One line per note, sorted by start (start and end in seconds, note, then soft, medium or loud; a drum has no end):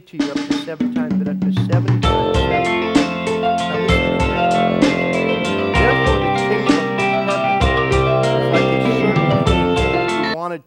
0.19 snare medium
0.35 snare medium
0.50 snare medium
0.80 high tom medium
0.96 high tom medium
1.11 mid tom medium
1.26 mid tom medium
1.42 mid tom medium
1.57 floor tom medium
1.72 floor tom loud
1.88 floor tom loud
2.03 2.31 F1 medium
2.03 3.87 F2 medium
2.03 2.35 A4 medium
2.03 3.86 A4 medium
2.03 kick medium
2.03 closed hi-hat medium
2.34 2.62 C2 medium
2.34 2.96 F3 medium
2.34 2.51 C5 medium
2.34 kick medium
2.34 closed hi-hat medium
2.51 2.82 F4 medium
2.65 4.52 A3 soft
2.65 closed hi-hat medium
2.82 2.96 A4 medium
2.95 3.59 F3 medium
2.95 3.26 C5 medium
2.95 snare loud
2.95 closed hi-hat medium
3.27 3.43 A4 medium
3.27 closed hi-hat medium
3.43 3.74 F5 medium
3.58 4.20 F3 medium
3.58 closed hi-hat medium
3.74 3.89 A4 medium
3.88 4.17 F1 medium
3.88 5.75 F2 medium
3.88 5.71 A4 medium
3.88 4.19 C5 medium
3.88 kick medium
3.88 closed hi-hat medium
4.20 5.46 F1 medium
4.20 4.82 F3 medium
4.20 4.36 A4 medium
4.20 kick medium
4.20 closed hi-hat medium
4.36 4.68 F5 medium
4.51 5.77 A3 medium
4.51 closed hi-hat medium
4.68 4.83 D5 medium
4.82 5.43 F3 medium
4.82 5.13 C5 medium
4.82 snare loud
4.82 closed hi-hat medium
5.13 5.78 E4 soft
5.13 5.29 A4 medium
5.13 closed hi-hat soft
5.29 5.58 C5 medium
5.44 5.71 G2 medium
5.44 5.75 F3 medium
5.44 closed hi-hat medium
5.58 5.75 D5 medium
5.74 6.03 C2 medium
5.74 7.60 C3 medium
5.74 5.90 F4 medium
5.74 6.05 A#4 medium
5.74 kick medium
5.74 closed hi-hat medium
5.90 7.61 G4 soft
6.04 6.34 G2 medium
6.04 6.66 G3 medium
6.04 6.21 C5 medium
6.04 kick medium
6.04 closed hi-hat soft
6.22 6.52 G4 medium
6.36 7.56 A#3 medium
6.36 closed hi-hat medium
6.52 6.67 A4 medium
6.66 7.27 G3 medium
6.66 6.98 A#4 medium
6.66 snare loud
6.66 closed hi-hat medium
6.98 7.64 E4 medium
6.98 7.14 G4 medium
6.98 closed hi-hat medium
7.13 7.45 E5 medium
7.28 7.56 G3 medium
7.28 closed hi-hat medium
7.44 7.60 G4 medium
7.60 7.88 C2 medium
7.60 9.47 C3 medium
7.60 7.77 F4 medium
7.60 7.90 A#4 medium
7.60 kick medium
7.60 closed hi-hat medium
7.77 9.47 G4 soft
7.91 9.18 C2 medium
7.91 8.53 G3 medium
7.91 8.07 G4 medium
7.91 kick medium
7.91 closed hi-hat medium
8.07 8.38 E5 medium
8.23 9.43 A#3 medium
8.23 closed hi-hat medium
8.38 8.54 D5 medium
8.53 9.15 G3 medium
8.53 8.85 C5 medium
8.53 snare medium
8.85 9.50 E4 soft
8.85 9.00 A4 medium
8.85 high tom medium
9.00 9.31 C5 medium
9.00 mid tom medium
9.16 9.43 E2 medium
9.16 9.43 G3 medium
9.16 mid tom medium
9.31 9.46 D5 medium
9.31 floor tom medium
9.46 10.34 F2 medium
9.46 9.74 F2 medium
9.46 9.77 A4 medium
9.46 10.34 A4 medium
9.46 kick medium
9.46 closed hi-hat medium
9.76 10.05 C2 medium
9.76 10.34 F3 medium
9.76 9.93 C5 medium
9.76 kick medium
9.76 closed hi-hat medium
9.93 10.23 F4 medium
10.08 10.34 A3 medium
10.08 closed hi-hat medium
10.23 10.34 A4 medium